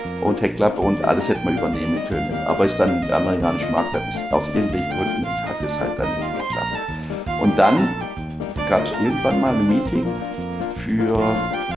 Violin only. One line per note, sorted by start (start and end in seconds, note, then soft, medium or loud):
0.00 0.44 A#4 loud
0.82 1.04 D5 medium
1.03 1.22 D#5 medium
1.20 1.32 A#5 loud
1.30 1.36 A5 medium
1.35 1.59 G5 medium
1.57 1.75 F5 medium
1.74 1.99 D5 medium
1.97 2.11 D#5 medium
2.12 2.30 F5 loud
2.32 2.65 F5 loud
2.64 2.89 D#5 loud
2.88 3.04 F5 medium
3.03 3.33 D#5 loud
3.42 3.64 D5 medium
3.62 3.79 D#5 loud
3.78 3.96 A#5 medium
3.94 4.18 G5 medium
4.17 4.35 F5 medium
4.34 4.57 D5 medium
4.56 4.74 D#5 medium
4.72 4.92 F5 loud
4.91 5.22 G5 loud
5.25 5.48 F5 loud
5.47 5.65 D#5 medium
5.63 5.92 D5 loud
6.03 6.24 D#5 loud
6.22 6.41 F5 loud
6.40 6.55 C6 loud
6.53 6.76 A#5 loud
6.75 6.90 A5 loud
7.27 7.46 F5 loud
7.45 7.61 G5 loud
7.62 7.78 C6 loud
7.77 8.03 A5 medium
7.77 7.79 A#5 medium
8.01 8.18 G5 medium
8.57 8.80 D5 loud
8.79 8.95 D#5 loud
8.93 9.07 A#5 loud
9.05 9.32 G5 loud
9.05 9.11 A5 medium
9.30 9.48 F5 loud
9.47 9.70 D5 medium
9.69 9.89 C5 medium
9.87 9.97 A#4 medium
9.95 10.04 C5 medium
10.03 10.78 A#4 medium
11.18 11.55 F5 loud
11.54 11.73 G5 loud
11.71 11.75 F5 loud